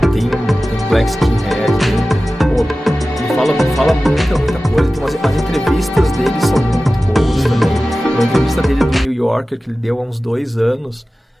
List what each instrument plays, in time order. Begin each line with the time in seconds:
Already playing: string section D3
0.03 log drum bass G1, string section F3 G3 A#3 G4, synth pluck D4 F4 G4 A#4, kick, cross-stick, low conga, shaker
0.20 shaker
0.33 cross-stick
0.49 log drum bass G1, cross-stick, low bongo, shaker
0.63 high bongo, shaker
0.79 shaker
0.92 synth pluck D4 F4 G4 A#4, kick
1.08 shaker
1.22 log drum bass G1, synth pluck D4 F4 G4 A#4, kick, low conga, shaker
1.38 shaker
1.51 cross-stick, low bongo, shaker
1.67 log drum bass G1, synth pluck D4 F4 G4 A#4, shaker
1.80 log drum bass A#1, clap, high bongo, shaker
1.97 low bongo, shaker
2.11 log drum bass G1, cross-stick, high bongo, low conga, shaker
2.27 shaker
2.40 log drum bass D2, string section D#3 A3 C4 F#4, synth pluck D4 D#4 F#4 C5, kick, cross-stick, low conga, shaker
2.58 shaker
2.70 cross-stick
2.86 log drum bass D2, cross-stick, low bongo, shaker
3.01 high bongo, shaker
3.17 shaker
3.29 synth pluck D4 D#4 F#4 C5
3.45 shaker
3.59 log drum bass C2, synth pluck D4 D#4 F#4 C5, low conga, shaker
3.76 shaker
3.88 kick, cross-stick, low bongo, shaker
4.05 log drum bass D2, synth pluck D4 D#4 F#4 C5, shaker
4.18 kick, clap, high bongo, shaker
4.35 log drum bass C2, low bongo, shaker
4.48 cross-stick, high bongo, low conga, shaker
4.65 log drum bass F#1, shaker
4.78 log drum bass G1, string section F3 G3 A#3 G4, synth pluck D4 F4 G4 A#4, kick, cross-stick, low conga, shaker
4.95 shaker
5.08 cross-stick
5.24 log drum bass G1, cross-stick, low bongo, shaker
5.38 high bongo, shaker
5.54 shaker
5.67 synth pluck D4 F4 G4 A#4, kick, cross-stick, shaker
5.83 shaker
5.97 log drum bass G1, synth pluck D4 F4 G4 A#4, kick, low conga, shaker
6.13 shaker
6.26 cross-stick, low bongo, shaker
6.43 log drum bass G1, synth pluck D4 F4 G4 A#4, shaker
6.56 log drum bass A#1, high tom, high bongo, shaker
6.73 mid tom, low bongo, shaker
6.86 log drum bass G1, mid tom, high bongo, low conga, shaker
7.02 floor tom, shaker
7.16 log drum bass D#2, string section D#3 G3 A#3 C4 G4, synth pluck C4 D#4 G4 A#4, kick, cross-stick, crash, low conga, shaker
7.33 shaker
7.45 cross-stick
7.62 log drum bass D#2, cross-stick, low bongo, shaker
7.76 high bongo, shaker
7.92 shaker
8.05 synth pluck C4 D#4 G4 A#4
8.21 shaker
8.35 log drum bass C2, synth pluck C4 D#4 G4 A#4, low conga, shaker
8.51 shaker
8.64 kick, cross-stick, low bongo, shaker
8.80 log drum bass D2, synth pluck C4 D#4 G4 A#4, shaker
8.93 kick, clap, high bongo, shaker